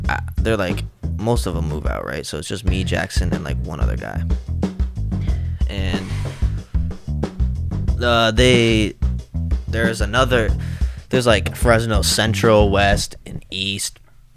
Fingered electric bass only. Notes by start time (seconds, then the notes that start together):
0.05 E1
0.38 E1
0.71 G#1
1.04 E2
1.36 muted fingered electric bass stroke
1.53 D2
2.68 E1
3.17 G1
3.49 B1
3.82 B1
3.99 muted fingered electric bass stroke
4.15 E2
4.48 E1
4.97 G#1
5.13 G1
5.28 E1
5.77 E1
6.10 G1
6.42 G#1
6.59 muted fingered electric bass stroke
6.75 E2
7.08 D2
7.40 B1
7.56 E1
7.72 G1
7.88 E1
8.38 G1
8.70 B1
9.02 B1
9.19 muted fingered electric bass stroke
9.34 E2
9.68 E1
10.16 G#1
10.32 G1
10.49 E1
10.97 muted fingered electric bass stroke
11.30 E1
11.63 G1
11.79 muted fingered electric bass stroke
11.95 E2
12.27 G2
12.60 E2
12.76 E1
12.92 G1